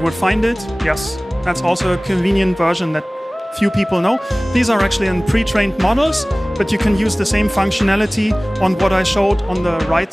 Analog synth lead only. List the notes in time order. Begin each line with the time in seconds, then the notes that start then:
0.06 A#4
0.56 G4
0.81 G4
1.06 A#4
1.31 C5
1.81 C5
1.99 C5
2.06 A#4
2.81 C5
3.31 E5
4.06 E5
4.18 C#5
4.31 C5
4.56 A#4
5.06 G#4
5.31 C5
6.06 D#5
6.18 C#5
6.31 C5
6.56 A#4
7.06 G#4
7.31 C5
8.31 D#5
8.43 C5
8.81 C5
8.93 C5
9.31 G#4
9.43 A#4
9.56 C5
9.81 C#5